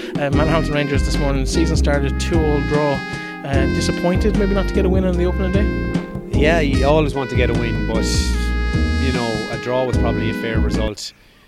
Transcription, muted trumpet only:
0.35 D#5
0.74 C5
1.14 C5
1.55 A#4
1.95 G#4
3.55 C5
4.28 C5
4.35 A#4
5.15 C5
6.74 D#5
7.15 B4
7.55 B4
7.94 A#4
8.34 G#4
9.87 A#4
9.94 B4
10.68 C5
10.74 C#5

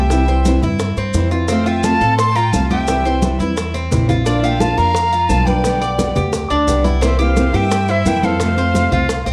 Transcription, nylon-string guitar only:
Already playing: A3 C4
0.10 C3 E3 G3 C4 E4
0.27 G3 C4 E4
0.46 C3 E3 G3 C4 E4
0.63 G3 C4 E4
0.81 muted nylon-string guitar stroke
1.15 C3 E3 G3 C4 E4
1.32 G3 C4 E4
1.50 C3 F3 A3 C4 F4
1.66 A3 C4 F4
1.83 C3 F3 A3 C4 F4
2.01 A3 C4 F4
2.18 muted nylon-string guitar stroke
2.53 C3 F3 A3 C4 F4
2.70 A3 C4 F4
2.87 C3 E3 G3 C4 E4
3.05 G3 C4 E4
3.22 C3 E3 G3 C4 E4
3.40 G3 C4 E4
3.57 muted nylon-string guitar stroke
3.91 C3 E3 G3 C4 E4
4.08 G3 C4 E4
4.25 F3 A#3 D4 F4
4.42 A#3 D4 F4
4.60 F3 A#3 D4 F4
4.77 A#3 D4 F4
4.95 muted nylon-string guitar stroke
5.29 F3 A#3 D4 F4
5.46 A#3 D4 F4
5.64 B2 D3 G3 B3 G4
5.81 G3 B3 G4
5.98 B2 D3 G3 B3 G4
6.15 G3 B3 G4
6.33 muted nylon-string guitar stroke
6.67 B2 D3 G3 B3 G4
6.85 G3 B3 G4
7.02 C3 E3 A#3 C4 E4
7.20 A#3 C4 E4
7.36 C3 E3 A#3 C4 E4
7.53 A#3 C4 E4
7.71 muted nylon-string guitar stroke
8.05 C3 E3 A#3 C4 E4
8.22 A#3 C4 E4
8.40 C3 F3 A3 C4 F4
8.57 A3 C4 F4
8.74 C3 F3 A3 C4 F4
8.91 A3 C4 F4
9.08 muted nylon-string guitar stroke

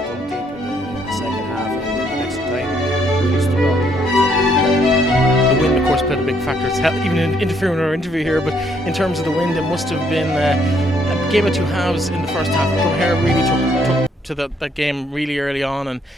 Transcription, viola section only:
0.05 B3 B4
0.18 D4 D5
0.30 B3 B4
0.42 D4 D5
0.55 B3 B4
0.69 D4 D5
0.81 B3 B4
0.93 D4 D5
1.05 A3 A4
1.19 C4 G4
1.32 A3 A4
1.45 C4 G4
1.57 A3 A4
1.70 C4 G4
1.82 A3 A4
1.95 C4 G4
2.07 D4 A4
2.20 C4 F#4
2.34 D4 A4
2.45 C4 F#4
2.58 D4 A4
2.71 C4 F#4
2.84 D4 A4
2.96 C4 F#4
3.09 D4 A4
3.21 C4 F#4
3.33 D4 A4
3.45 C4 F#4
3.57 D4 A4
3.71 C4 F#4
3.82 D4 A4
3.94 C4 F#4
4.08 B3 G4
4.58 B3 G4
5.07 C4 G4
5.58 C4 F#4
6.10 B3 G4
8.23 B3 G4
9.25 C4 E4
10.26 D4
12.26 B3
13.26 C4 E4

